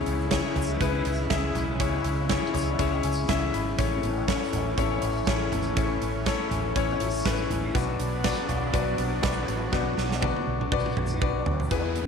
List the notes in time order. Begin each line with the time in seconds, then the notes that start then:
Already playing: C#3 G#3 C#4 E4 G#4 C#5
0.06 C#2, closed hi-hat
0.31 C#4 E4 G#4 C#5, kick, snare, closed hi-hat
0.56 C#2, closed hi-hat, floor tom
0.81 C#2 C#4 E4 G#4 B4, kick, closed hi-hat
1.05 C#2, closed hi-hat
1.30 C#2 C#4 E4 G#4 E5, kick, snare, closed hi-hat
1.55 B1, closed hi-hat, floor tom
1.80 C#2 C#3 C#4 E4 G#4 C#5, kick, closed hi-hat
2.04 C#2, closed hi-hat
2.29 C#4 E4 G#4 C#5, kick, snare, closed hi-hat
2.54 C#2 C#5, closed hi-hat, floor tom
2.79 C#2 C#4 E4 G#4 C#5 E5, kick, closed hi-hat
3.03 C#2 G#5, closed hi-hat
3.28 C#2 C#4 E4 G#4 E5 G#5, kick, snare, closed hi-hat
3.54 G#1 B5, closed hi-hat
3.78 A1 A2 E3 A3 C#4 E4 A4 C#5, kick, closed hi-hat
4.03 A1, closed hi-hat
4.28 C#4 E4 A4 C#5, kick, snare, closed hi-hat
4.53 A1, closed hi-hat, floor tom
4.77 A1 C#4 E4 A4 C#5, kick, closed hi-hat
5.02 A1, closed hi-hat
5.27 A1 C#4 E4 A4 C#5, kick, snare, closed hi-hat
5.52 G#1, closed hi-hat, floor tom
5.77 A1 A2 C#4 E4 A4 C#5, kick, closed hi-hat
6.01 A1, closed hi-hat
6.26 C#4 E4 A4 C#5, kick, snare, closed hi-hat
6.51 A1, closed hi-hat, floor tom
6.76 A1 C#4 E4 A4 C#5, kick, closed hi-hat
7.00 A1, closed hi-hat
7.25 A1 C#4 E4 A4 B4, kick, snare, closed hi-hat
7.50 A1, closed hi-hat, floor tom
7.74 B1 B2 F#3 B3 D4 F#4 B4 D5, kick, closed hi-hat
8.00 B1, closed hi-hat
8.24 D4 F#4 B4 D5, kick, snare, closed hi-hat
8.49 B1, closed hi-hat, floor tom
8.73 B1 D4 F#4 B4 D5, kick, closed hi-hat
8.98 B1, closed hi-hat
9.22 B1 D4 F#4 B4 D5, kick, snare, closed hi-hat
9.48 A1, closed hi-hat
9.72 B1 B2 D4 F#4 B4 D5, kick, snare
9.98 B1, snare
10.12 snare
10.21 D4 F#4 B4 D5, kick, high tom
10.36 high tom
10.47 B1
10.61 mid tom
10.72 B1 D4 F#4 B4 D5, kick
10.86 mid tom
10.97 B1, mid tom
11.21 B1 D4 F#4 B4 D5, kick
11.46 D2, floor tom
11.60 floor tom
11.71 E2 E3 B3 E4 G#4 B4, kick, closed hi-hat, downlifter
11.96 closed hi-hat